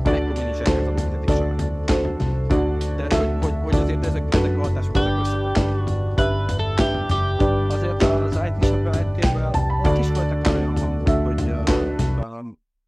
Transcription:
0.05 0.63 D2 medium
0.05 0.94 D3 medium
0.05 0.56 D4 medium
0.05 0.57 F#4 medium
0.05 0.57 A4 medium
0.05 0.57 D5 loud
0.05 kick medium
0.05 closed hi-hat medium
0.36 closed hi-hat medium
0.66 1.24 D2 medium
0.66 1.17 D4 medium
0.66 1.18 F#4 medium
0.66 1.18 A4 medium
0.66 1.18 C5 medium
0.66 kick medium
0.66 snare medium
0.66 clap medium
0.66 closed hi-hat medium
0.98 closed hi-hat medium
0.98 floor tom medium
1.28 2.16 D2 medium
1.28 1.79 D4 medium
1.28 1.79 F#4 medium
1.28 1.79 A4 medium
1.28 1.80 D5 medium
1.28 kick loud
1.28 closed hi-hat medium
1.59 closed hi-hat medium
1.59 floor tom medium
1.88 2.40 D4 medium
1.88 2.40 F#4 medium
1.88 2.40 A4 medium
1.88 2.40 C5 medium
1.88 kick medium
1.88 snare loud
1.88 clap medium
1.88 closed hi-hat medium
2.05 floor tom soft
2.20 2.49 C2 medium
2.20 snare soft
2.20 closed hi-hat medium
2.20 floor tom medium
2.49 3.08 D2 medium
2.49 3.38 D3 medium
2.49 3.01 D4 medium
2.49 3.01 F#4 medium
2.49 3.01 A4 medium
2.49 3.02 D5 medium
2.49 kick medium
2.49 closed hi-hat medium
2.81 closed hi-hat medium
3.11 3.69 D2 loud
3.11 3.62 D4 medium
3.11 3.62 F#4 medium
3.11 3.63 A4 medium
3.11 3.63 E5 medium
3.11 kick medium
3.11 snare medium
3.11 clap medium
3.11 closed hi-hat medium
3.42 closed hi-hat medium
3.42 floor tom medium
3.72 4.30 D2 medium
3.72 4.23 D4 medium
3.72 4.23 F#4 medium
3.72 4.24 A4 medium
3.72 4.24 D5 medium
3.72 kick loud
3.72 closed hi-hat medium
4.04 closed hi-hat medium
4.04 floor tom medium
4.33 4.63 F#2 medium
4.33 4.84 D4 medium
4.33 4.85 F#4 medium
4.33 4.85 A4 medium
4.33 4.85 B4 medium
4.33 kick medium
4.33 snare loud
4.33 clap medium
4.33 closed hi-hat medium
4.64 4.93 F#1 medium
4.64 closed hi-hat medium
4.64 floor tom medium
4.95 5.53 G1 medium
4.95 5.83 G2 medium
4.95 5.46 D4 medium
4.95 5.46 G4 medium
4.95 5.79 G4 medium
4.95 5.46 B4 medium
4.95 5.46 D5 medium
4.95 kick medium
4.95 closed hi-hat medium
5.25 closed hi-hat medium
5.56 6.14 G1 medium
5.56 6.07 D4 medium
5.56 6.07 G4 medium
5.56 6.08 B4 medium
5.56 6.08 D5 medium
5.56 kick medium
5.56 snare loud
5.56 clap medium
5.56 closed hi-hat medium
5.79 6.18 F#4 medium
5.87 closed hi-hat medium
5.87 floor tom medium
6.17 7.06 G1 medium
6.17 6.68 D4 medium
6.17 6.68 G4 medium
6.17 6.68 B4 medium
6.17 6.59 B4 medium
6.17 6.69 E5 medium
6.17 kick loud
6.17 closed hi-hat medium
6.49 closed hi-hat medium
6.49 floor tom medium
6.59 6.80 A4 medium
6.78 7.29 D4 medium
6.78 7.30 G4 medium
6.78 7.10 G4 medium
6.78 7.30 B4 medium
6.78 7.30 E5 medium
6.78 kick loud
6.78 snare loud
6.78 clap medium
6.78 closed hi-hat medium
6.94 floor tom medium
7.09 7.38 F#1 medium
7.09 8.29 G4 medium
7.09 snare soft
7.09 closed hi-hat medium
7.09 floor tom medium
7.39 7.98 G1 medium
7.39 8.28 G2 medium
7.39 7.90 D4 medium
7.39 7.91 G4 medium
7.39 7.91 B4 medium
7.39 7.91 D5 medium
7.39 kick medium
7.39 closed hi-hat medium
7.70 closed hi-hat medium
8.00 8.59 G1 medium
8.00 8.51 D4 medium
8.00 8.52 G4 medium
8.00 8.52 B4 medium
8.00 8.52 E5 medium
8.00 kick medium
8.00 snare medium
8.00 clap medium
8.00 closed hi-hat medium
8.32 closed hi-hat medium
8.32 floor tom medium
8.61 9.20 G1 medium
8.61 9.13 D4 medium
8.61 9.13 G4 medium
8.61 9.13 B4 medium
8.61 9.13 D5 medium
8.61 kick loud
8.61 closed hi-hat medium
8.93 closed hi-hat medium
8.93 floor tom medium
9.23 9.52 B1 medium
9.23 9.53 G5 medium
9.23 kick loud
9.23 snare loud
9.23 clap medium
9.23 closed hi-hat medium
9.54 9.83 C2 medium
9.54 9.69 A5 medium
9.54 closed hi-hat medium
9.54 floor tom medium
9.70 9.99 B5 medium
9.84 10.42 D2 medium
9.84 10.73 D3 medium
9.84 10.35 D4 medium
9.84 10.35 F#4 medium
9.84 10.36 A4 medium
9.84 10.36 D5 medium
9.84 kick loud
9.84 closed hi-hat medium
10.15 closed hi-hat medium
10.45 11.03 D2 loud
10.45 10.96 D4 medium
10.45 10.97 F#4 medium
10.45 10.97 A4 medium
10.45 10.97 D5 medium
10.45 kick loud
10.45 snare loud
10.45 clap medium
10.45 closed hi-hat medium
10.77 closed hi-hat medium
10.77 floor tom medium
11.06 11.95 D2 medium
11.06 11.57 D4 medium
11.06 11.58 F#4 medium
11.06 11.58 A4 medium
11.06 11.58 E5 medium
11.06 kick loud
11.06 closed hi-hat medium
11.38 closed hi-hat medium
11.38 floor tom medium
11.67 12.18 D4 medium
11.67 12.19 F#4 medium
11.67 12.19 A4 medium
11.67 12.19 B4 medium
11.67 kick medium
11.67 snare medium
11.67 clap medium
11.67 closed hi-hat medium
11.99 12.24 C2 medium
11.99 snare soft
11.99 closed hi-hat medium
11.99 floor tom medium

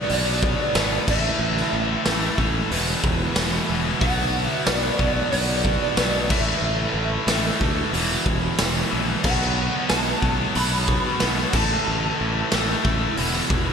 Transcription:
0.00 0.75 B2 medium
0.00 0.74 F#3 medium
0.00 0.73 B3 loud
0.00 1.06 B3 medium
0.00 1.06 F#4 medium
0.00 0.12 D5 medium
0.00 1.06 D5 medium
0.09 0.54 B1 medium
0.09 1.06 B2 medium
0.09 1.07 F#3 medium
0.09 1.07 B3 medium
0.09 1.13 D5 medium
0.09 open hi-hat medium
0.43 kick loud
0.75 0.97 G#1 loud
0.75 1.06 B2 medium
0.75 1.07 F#3 medium
0.75 1.07 B3 loud
0.75 snare loud
0.75 open hi-hat medium
1.06 1.30 A1 medium
1.06 2.04 A2 loud
1.06 2.05 E3 loud
1.06 2.69 A3 medium
1.06 2.05 A3 loud
1.06 3.98 E4 medium
1.06 3.98 B4 medium
1.06 kick loud
1.06 crash loud
1.10 2.36 E5 medium
1.39 1.62 A1 loud
1.57 snare soft
1.73 1.95 A1 loud
2.06 2.28 A1 medium
2.06 2.69 A2 medium
2.06 2.70 E3 medium
2.06 2.70 A3 medium
2.06 snare loud
2.06 open hi-hat medium
2.38 2.60 A1 medium
2.38 2.70 A2 medium
2.38 2.70 E3 medium
2.38 2.69 A3 medium
2.38 kick medium
2.70 2.93 E1 medium
2.70 3.66 E2 loud
2.70 3.67 B2 loud
2.70 3.67 E3 loud
2.70 4.01 F#5 medium
2.70 open hi-hat medium
3.04 3.26 E1 medium
3.04 kick loud
3.36 3.59 E1 medium
3.36 snare loud
3.36 open hi-hat medium
3.68 3.92 E1 medium
3.68 4.00 E2 medium
3.68 3.99 B2 medium
3.68 3.99 E3 medium
4.00 4.45 B1 loud
4.00 4.97 B2 loud
4.00 4.98 F#3 medium
4.00 4.97 B3 loud
4.00 6.29 B3 medium
4.00 6.29 F#4 medium
4.00 6.29 D5 medium
4.00 4.48 F#5 loud
4.00 kick loud
4.00 open hi-hat medium
4.48 4.63 E5 loud
4.66 4.89 B1 loud
4.66 5.30 D5 medium
4.66 snare loud
4.66 open hi-hat medium
4.98 5.22 B1 medium
4.98 5.95 B2 medium
4.98 5.96 F#3 medium
4.98 5.95 B3 medium
4.98 kick loud
5.31 5.77 B1 medium
5.31 6.28 B2 medium
5.31 6.29 F#3 medium
5.31 6.29 B3 loud
5.31 6.33 D5 medium
5.31 open hi-hat medium
5.65 kick medium
5.96 6.30 B1 loud
5.96 6.28 B2 medium
5.96 6.28 F#3 medium
5.96 6.29 B3 loud
5.96 snare loud
5.96 open hi-hat medium
6.29 6.52 A1 medium
6.29 7.26 A2 loud
6.29 7.26 E3 loud
6.29 7.27 A3 loud
6.29 7.93 A3 medium
6.29 9.22 E4 medium
6.29 7.57 E5 medium
6.29 kick loud
6.29 crash loud
6.33 9.23 B4 medium
6.62 6.84 A1 loud
6.94 7.16 A1 medium
7.27 7.49 A1 medium
7.27 7.91 A2 medium
7.27 7.92 E3 medium
7.27 7.93 A3 medium
7.27 snare loud
7.27 open hi-hat medium
7.61 7.83 D2 medium
7.61 7.93 A2 medium
7.61 7.92 E3 medium
7.61 7.92 A3 medium
7.61 kick medium
7.92 8.15 E1 medium
7.92 8.89 E2 loud
7.92 8.90 B2 loud
7.92 8.90 E3 loud
7.92 9.23 F#5 medium
7.92 open hi-hat medium
8.26 8.48 E1 medium
8.26 kick medium
8.59 8.82 E1 loud
8.59 snare loud
8.59 open hi-hat medium
8.91 9.14 A#1 medium
8.91 9.24 E2 medium
8.91 9.23 B2 medium
8.91 9.22 E3 medium
9.24 9.69 B1 medium
9.24 10.21 B2 medium
9.24 10.21 F#3 loud
9.24 11.52 B3 medium
9.24 10.21 B3 loud
9.24 11.51 F#4 medium
9.24 11.52 C#5 medium
9.24 9.86 F#5 medium
9.24 kick loud
9.24 crash loud
9.41 snare soft
9.89 10.13 B1 loud
9.89 10.51 A5 medium
9.89 snare loud
9.89 open hi-hat medium
10.22 10.44 B1 medium
10.22 11.19 B2 medium
10.22 11.19 F#3 medium
10.22 11.19 B3 medium
10.22 kick medium
10.55 10.99 B1 medium
10.55 11.51 B2 medium
10.55 11.52 F#3 medium
10.55 11.53 B3 medium
10.55 11.50 B5 loud
10.55 open hi-hat medium
10.88 kick loud
11.20 11.44 B1 loud
11.20 11.51 B2 medium
11.20 11.52 F#3 loud
11.20 11.52 B3 medium
11.20 snare loud
11.20 open hi-hat medium
11.53 11.75 A1 medium
11.53 12.50 A2 loud
11.53 12.50 E3 loud
11.53 13.16 A3 medium
11.53 12.51 A3 loud
11.53 13.72 E4 medium
11.53 13.15 B4 medium
11.53 12.16 A5 medium
11.53 kick loud
11.53 crash loud
11.88 12.09 A1 loud
12.21 12.42 A1 medium
12.52 12.75 A1 loud
12.52 13.15 A2 medium
12.52 13.16 E3 medium
12.52 13.16 A3 loud
12.52 snare loud
12.52 open hi-hat medium
12.83 13.07 A1 medium
12.83 13.16 A2 medium
12.83 13.15 E3 medium
12.83 13.15 A3 medium
12.83 kick medium
13.16 13.40 E1 medium
13.16 13.72 E2 medium
13.16 13.72 B2 loud
13.16 13.72 E3 loud
13.16 13.72 B4 medium
13.16 13.72 F#5 medium
13.16 open hi-hat medium
13.50 13.72 E1 loud
13.50 kick loud

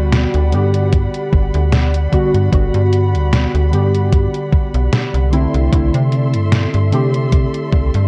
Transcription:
0.00 0.27 D2 medium
0.00 0.47 D3 medium
0.00 0.48 G3 medium
0.00 5.28 G3 medium
0.00 0.48 B3 medium
0.00 0.49 F#4 loud
0.00 8.07 D5 medium
0.00 5.29 F#5 medium
0.00 5.29 B5 medium
0.12 snare loud
0.12 closed hi-hat medium
0.34 0.54 D2 medium
0.34 closed hi-hat soft
0.51 1.09 G2 medium
0.51 2.07 D3 medium
0.51 2.08 G3 medium
0.51 2.08 B3 medium
0.51 2.09 G4 medium
0.51 closed hi-hat medium
0.74 closed hi-hat soft
0.93 kick loud
0.93 closed hi-hat medium
1.14 closed hi-hat soft
1.33 1.51 G1 medium
1.33 kick loud
1.54 2.08 D2 loud
1.54 closed hi-hat soft
1.72 snare loud
1.72 closed hi-hat medium
1.94 closed hi-hat soft
2.12 2.48 D3 medium
2.12 2.48 G3 medium
2.12 2.48 B3 medium
2.12 2.49 F#4 loud
2.12 kick medium
2.12 closed hi-hat medium
2.34 2.50 G2 medium
2.34 closed hi-hat soft
2.51 2.71 G1 loud
2.51 3.67 D3 medium
2.51 3.68 G3 medium
2.51 3.68 B3 medium
2.51 3.69 F#4 medium
2.51 kick loud
2.51 closed hi-hat medium
2.74 3.16 G2 loud
2.74 closed hi-hat soft
2.93 closed hi-hat medium
3.14 3.47 D2 medium
3.14 closed hi-hat soft
3.33 snare loud
3.33 closed hi-hat medium
3.54 3.74 D2 medium
3.54 closed hi-hat soft
3.71 4.29 G2 medium
3.71 5.27 D3 medium
3.71 5.28 G3 medium
3.71 5.28 B3 medium
3.71 5.29 G4 medium
3.71 closed hi-hat medium
3.94 closed hi-hat soft
4.12 kick loud
4.12 closed hi-hat medium
4.34 closed hi-hat soft
4.52 kick loud
4.74 4.90 B1 loud
4.74 closed hi-hat soft
4.93 snare loud
4.93 closed hi-hat medium
5.14 5.47 C2 loud
5.14 closed hi-hat soft
5.32 5.68 D3 medium
5.32 5.68 A3 medium
5.32 5.68 C4 medium
5.32 5.68 E4 loud
5.32 8.07 A4 medium
5.32 8.07 E5 medium
5.32 8.07 C6 medium
5.32 closed hi-hat medium
5.54 5.69 C2 loud
5.54 closed hi-hat soft
5.71 5.91 C2 loud
5.71 6.87 D3 medium
5.71 6.88 A3 medium
5.71 6.88 C4 medium
5.71 6.89 E4 loud
5.71 kick loud
5.71 closed hi-hat medium
5.94 6.36 C3 loud
5.94 closed hi-hat soft
6.12 closed hi-hat medium
6.34 6.67 G2 medium
6.34 closed hi-hat soft
6.52 snare loud
6.52 closed hi-hat medium
6.74 6.94 G2 medium
6.74 closed hi-hat soft
6.91 7.49 C3 medium
6.91 8.07 D3 medium
6.91 8.07 A3 medium
6.91 8.07 C4 medium
6.91 8.07 G4 medium
6.91 closed hi-hat medium
7.14 closed hi-hat soft
7.32 kick loud
7.32 closed hi-hat medium
7.54 closed hi-hat soft
7.72 7.91 C2 medium
7.72 kick loud
7.94 8.07 G2 loud
7.94 closed hi-hat soft

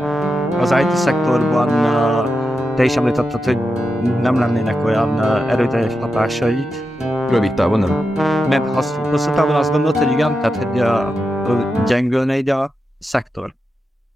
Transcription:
0.00 0.50 C3 medium
0.00 0.52 D3 medium
0.22 0.80 G3 medium
0.51 1.08 C3 soft
0.51 1.08 F3 loud
0.81 1.40 G3 medium
1.07 1.66 C3 medium
1.07 1.64 D#3 loud
1.41 1.68 G3 medium
1.65 2.21 D3 loud
1.69 1.97 D3 medium
1.98 2.25 D3 soft
2.23 2.85 C3 medium
2.23 2.56 D3 soft
2.58 2.85 D3 soft
2.83 3.29 D3 medium
2.83 3.16 D3 medium
3.17 3.45 D3 medium
3.43 4.04 G2 medium
3.43 3.99 A#2 medium
3.76 4.34 D3 soft
4.03 4.65 G2 medium
4.03 4.62 A#2 medium
4.36 4.93 D3 medium
4.60 5.22 D3 medium
4.66 5.22 G2 medium
4.94 5.22 D3 soft
5.20 5.82 C3 medium
5.20 5.52 D#3 medium
5.54 5.81 D#3 soft
5.81 6.69 A#2 medium
5.81 6.12 D#3 soft
6.13 6.41 D#3 medium
6.42 6.70 D#3 medium
6.71 6.99 D#3 soft
7.00 7.54 C3 medium
7.00 7.57 C3 medium
7.29 7.86 G3 soft
7.58 8.15 C3 medium
7.58 7.86 C3 medium
7.87 8.01 D3 medium
7.87 8.43 G3 medium
8.16 8.73 C3 medium
8.16 8.49 D#3 loud
8.44 8.78 C3 medium
8.44 8.73 G3 medium
8.74 9.03 D3 medium
8.74 9.94 D3 medium
9.04 9.32 D3 soft
9.34 9.62 D3 medium
9.64 9.94 D3 soft
9.95 10.24 D3 medium
9.95 10.56 A#3 medium
9.95 10.51 F#5 medium
10.25 10.54 D3 soft
10.54 11.15 G2 medium
10.54 11.13 G3 medium
10.85 11.44 D3 soft
11.13 11.74 G2 soft
11.13 11.74 G3 medium
11.45 11.91 D3 soft
11.72 11.91 G2 medium
11.72 11.91 A3 medium

